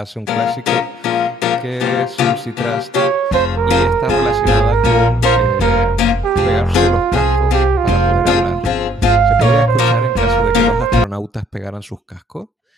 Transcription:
0.27 steel-string acoustic guitar A#2 F3 G#3 C#4 F4 A#4
0.66 steel-string acoustic guitar A#2 F3 G#3 C#4 F4 A#4
1.04 steel-string acoustic guitar A#2 F3 G#3 C#4 F4 A#4
1.42 steel-string acoustic guitar A#2 F3 G#3 C#4 F4 A#4
1.80 steel-string acoustic guitar G2 C#3 F3 A#3 F4 G4
2.18 steel-string acoustic guitar G2 C#3 F3 A#3 F4 G4
2.57 steel-string acoustic guitar G2 C#3 F3 A#3 F4 G4
2.94 steel-string acoustic guitar G2 C#3 F3 A#3 F4 G4, flugelhorn C#5
3.31 upright bass F1, steel-string acoustic guitar F3 C4 F4 G#4, flugelhorn C5
3.57 flugelhorn A#4
3.70 steel-string acoustic guitar F3 C4 F4 G#4
4.08 upright bass G1, steel-string acoustic guitar F3 C4 F4 G#4, flugelhorn G#4
4.45 upright bass G#1, steel-string acoustic guitar F3 C4 F4 G#4
4.72 flugelhorn A#4
4.84 upright bass A#1, steel-string acoustic guitar F3 A#3 C#4 F4 A#4
5.22 steel-string acoustic guitar F3 A#3 C#4 F4 A#4, flugelhorn C5
5.59 upright bass F1, steel-string acoustic guitar F3 A#3 C#4 F4 A#4, flugelhorn A#4
5.98 steel-string acoustic guitar F3 A#3 C#4 F4 A#4
6.24 flugelhorn G4
6.36 upright bass F1, steel-string acoustic guitar F3 C4 F4 G#4
6.74 steel-string acoustic guitar F3 C4 F4 G#4, flugelhorn F4
7.12 upright bass C2, steel-string acoustic guitar F3 C4 F4 G#4, flugelhorn G#4
7.51 steel-string acoustic guitar F3 C4 F4 G#4, flugelhorn G4
7.77 flugelhorn F4
7.87 upright bass F1, steel-string acoustic guitar F3 C4 F4 G#4
8.25 upright bass F1, steel-string acoustic guitar F3 C4 F4 G#4
8.64 upright bass G1, steel-string acoustic guitar F3 C4 F4 G#4
9.02 upright bass G#1, steel-string acoustic guitar F3 C4 F4 G#4, flugelhorn F5
9.39 upright bass A#1, steel-string acoustic guitar F3 A#3 C#4 F4 A#4, flugelhorn C#5
9.68 flugelhorn C5
9.78 steel-string acoustic guitar F3 A#3 C#4 F4 A#4
10.15 upright bass F1, steel-string acoustic guitar F3 A#3 C#4 F4 A#4, flugelhorn A#4
10.55 steel-string acoustic guitar F3 A#3 C#4 F4 A#4
10.81 flugelhorn C5
10.92 upright bass A#1, steel-string acoustic guitar F3 A#3 C#4 F4 A#4

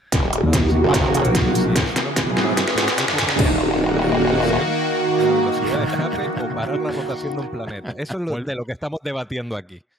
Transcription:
0.12 wobble bass D#1, supersaw synth D#3 A#3 F#4, kick, snare, closed hi-hat, riser
0.33 closed hi-hat
0.43 wobble bass D#2
0.53 kick, snare, closed hi-hat
0.84 wobble bass F#1
0.94 kick, snare, closed hi-hat
1.14 closed hi-hat
1.25 wobble bass A#1, closed hi-hat
1.35 kick, snare, closed hi-hat
1.55 closed hi-hat
1.76 supersaw synth E3 B3 G#4, kick, snare, closed hi-hat
1.96 snare, closed hi-hat
2.16 kick, snare, closed hi-hat
2.27 wobble bass B1
2.37 snare
2.57 kick, snare, closed hi-hat
2.68 wobble bass E1, snare
2.78 snare, closed hi-hat
2.88 snare, closed hi-hat
2.98 kick, snare, closed hi-hat
3.08 snare
3.18 snare, closed hi-hat
3.29 snare
3.39 wobble bass D#1, supersaw synth D#3 A#3 F#4, kick, crash

